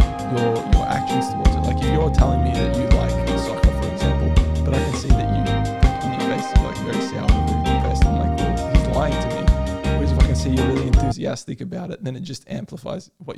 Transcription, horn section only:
Already playing: D#3 C4 G#4
2.19 G3 D#4 A#4
5.10 G3 D#4 C5
8.01 G3 D#4 A#4
10.94 D#3 C4 G#4

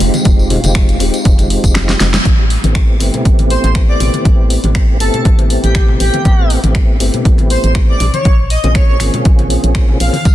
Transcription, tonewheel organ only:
Already playing: G#3 C4 D#4 F4 G4
0.64 G#3 C4 D#4 F4 G4
1.00 G#3 C4 D#4 F4 G4
2.00 G#3 C4 D#4 F4 G4
2.64 A3 B3 C4 E4 G4
3.00 A3 B3 C4 E4 G4
4.64 A3 B3 C4 E4 G4
5.00 A3 B3 C4 E4 G4
6.64 A3 B3 C4 E4 G4
7.00 A3 B3 C4 E4 G4
8.64 A#3 C4 C#4 F4 G#4
9.00 A#3 C4 C#4 F4 G#4
10.00 A#3 C4 C#4 F4 G#4

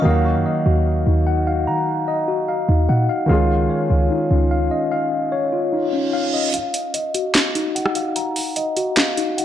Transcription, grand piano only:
0.02 D#3 F#3 A#3
0.07 F#4 F5
3.26 D#3 G#3 C#4
3.31 F4 G#4

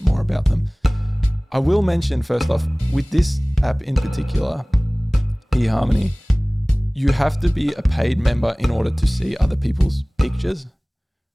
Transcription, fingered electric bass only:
0.07 G#1
0.47 G#1
0.85 G#1
1.64 D#2
2.03 C#2
2.42 D#2
2.81 B1
3.19 C#2
3.58 C#2
3.97 B1
4.74 A1
5.14 G#1
5.53 A1
5.92 F#1
6.30 G#1
6.70 G#1
7.08 G#1
7.86 D#2
8.26 C#2
8.65 D#2
9.04 B1
9.42 C#2
9.82 C#2
10.20 B1

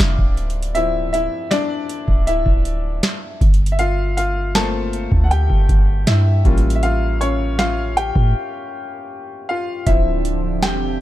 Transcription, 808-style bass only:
0.00 F1
0.19 D1
2.08 D1
2.46 D1
3.41 G1
5.12 D2
5.50 G1
5.69 G1
6.08 G2
6.45 A1
8.16 A2
9.87 D1
10.63 E1

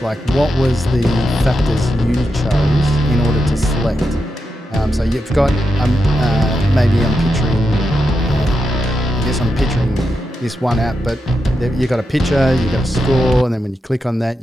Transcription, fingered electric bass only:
0.28 F1
0.85 B0
1.02 B0
1.40 C1
1.59 D1
1.79 B0
1.98 B0
2.15 B0
2.34 B0
2.51 D1
3.46 D1
3.63 D1
3.83 D1
4.75 D1
5.31 D1
5.49 G1
6.04 D1
6.42 E1
6.61 G1
6.97 D1
7.16 E1
7.35 D1
7.54 A1
7.72 G1
7.91 D1
8.11 E1
8.29 D1
8.47 B0
9.42 B0
9.59 C1
9.79 B0
10.72 B0
11.28 B0
11.46 B0
12.20 F1
12.77 B0
12.96 B0
13.32 C1

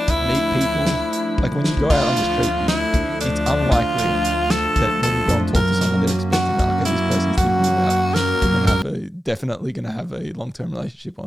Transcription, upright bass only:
0.08 D2
1.90 D2
2.94 D2
3.72 D2
4.76 D2
5.28 F2
5.55 F#2
6.59 F#2
7.38 F#2
8.42 F#2

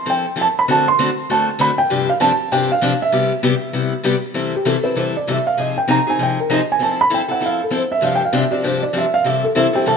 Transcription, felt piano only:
0.10 G5
0.41 A5
0.59 B5
0.71 A5
0.88 C6
1.31 A5
1.61 B5
1.78 G5
2.09 F5
2.21 A5
2.52 G5
2.72 F5
3.02 E5
4.56 G4
4.67 A4
4.84 B4
4.97 C5
5.17 D5
5.31 E5
5.47 F5
5.60 D#5
5.78 G5
5.91 A#5
6.10 G#5
6.23 G5
6.40 A#4
6.53 D#5
6.72 G#5
6.83 A5
7.01 B5
7.14 G5
7.31 F#5
7.46 F5
7.64 A4
7.76 C5
7.92 E5
8.04 F5
8.15 G5
8.25 F5
8.37 E5
8.52 D5
8.65 C5
8.83 D5
8.98 E5
9.14 F5
9.26 E5
9.44 A4
9.57 E4 A4 C5 E5
9.75 G4 C5 E5 G5
9.87 A4 C5 E5 A5

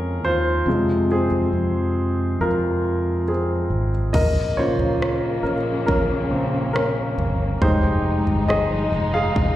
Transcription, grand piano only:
Already playing: C#4 G#4 A#4
0.25 F4 C5
0.68 C3 F3 G#3
1.12 C4 G#4
2.41 F4 A#4
3.28 C4 G#4
4.13 A#4 D#5
4.57 C#3 A#3 F4 C5 C#5
5.43 C#4 A#4
5.86 C#4 A#4
6.30 C#3 A#3 C4
6.73 C#4 A#4
7.62 G#3 D#4 G4 C5
8.48 G#4 D#5
9.14 G#4 F5

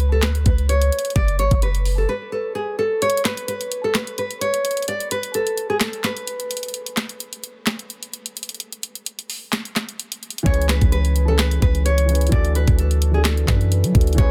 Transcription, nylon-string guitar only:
0.12 A4
0.23 B4
0.46 B4
0.69 C#5
1.16 D5
1.39 C#5
1.63 B4
1.98 A4
2.09 B4
2.32 A4
2.55 G#4
2.79 A4
3.02 C#5
3.25 B4
3.48 B4
3.84 A4
3.94 B4
4.19 B4
4.41 C#5
4.88 D5
5.12 B4
5.35 A4
5.70 G#4
6.04 B4
10.46 C#5
10.69 B4
10.92 B4
11.28 A4
11.39 B4
11.62 B4
11.85 C#5
12.32 D5
12.56 B4
12.79 A4
13.14 G#4
13.48 B4
14.18 C#5

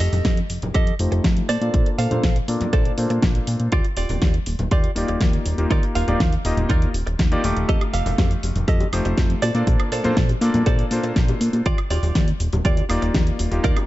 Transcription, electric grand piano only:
0.99 A3 D#4 F4 G4 C5
1.61 A#3 D4 F4 A4 D5
2.11 A#3 D4 F4 A4 C5
2.48 A#3 D4 F4 A4 D5
2.97 A#3 D4 F4 A4 C5
4.95 A#3 D#4 F4 G4 D5
5.58 A#3 D#4 F4 G4
6.07 A#3 D#4 F4 G4 D5
6.45 A#3 D#4 F4 G4 D#5
7.32 A#3 D#4 F4 G4 D5
7.43 A3 D#4 F4 G4 D6
8.93 A3 D#4 F4 G4 C5
9.54 A#3 D4 F4 A4 D5
10.04 A#3 D4 F4 A4 C5
10.41 A#3 D4 F4 A4 D5
10.91 A#3 D4 F4 A4 C5
12.89 A#3 D#4 F4 G4 D5
13.51 A#3 D#4 F4 G4

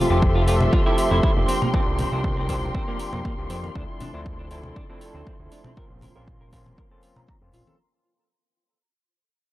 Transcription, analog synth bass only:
0.10 F1
1.11 F1
1.36 F1
1.74 C2
1.87 C2
2.12 C2
3.13 F2
3.38 C2
3.50 F2
3.75 D2
4.14 D2
5.14 D2
5.40 D2
5.77 A#1
5.90 A#1
6.15 A#1
7.42 F2
7.53 A#1

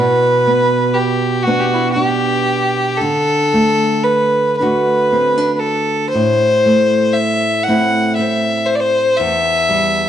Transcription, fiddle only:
Already playing: B4
0.94 G4
1.43 F#4
1.60 F#4 G4
1.74 E4 F#4
1.92 F#4
2.03 G4
2.97 A4
4.04 B4
4.57 B4
5.56 A4 B4
6.10 C5
7.13 E5
7.64 F#5
8.16 E5
8.66 C5
8.76 D5
8.80 C5
9.17 E5

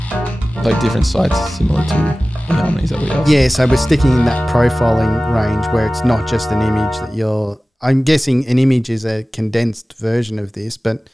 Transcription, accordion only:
0.12 D#4 F#4 G#4
0.56 D4 F4 A#4
0.71 D4 F4 A#4
1.30 D4 F4 A#4
1.76 D#4 F#4 A#4
1.90 D#4 F#4 G#4
2.49 D#4 F#4 A#4
2.93 D4 F4 A#4
3.09 D4 F4 A#4
3.69 D4 F4 A#4
3.99 D#4 F#4 A#4

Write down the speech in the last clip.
Like different sites similar to eHarmony, is that what asking? Yeah, so we're sticking in that profiling range where it's not just an image that you're. I'm guessing an image is a condensed version of this, but